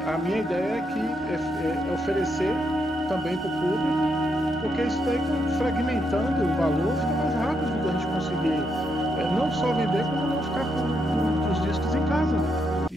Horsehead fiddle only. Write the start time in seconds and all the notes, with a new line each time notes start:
Already playing: D#4
0.10 E4
0.19 D#4
0.27 C#4
0.37 D#4
0.47 C#4
0.99 E4
1.07 D#4
1.67 C#4
2.27 D#4
3.47 D#4
4.64 C#4
5.83 C#4
7.01 A#3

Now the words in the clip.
a minha ideia é que é, é, é oferecer também para o público, porque isso daí fragmentando o valor fica mais rápido da gente conseguir é, não só vender como não ficar com, com os discos em casa, né? E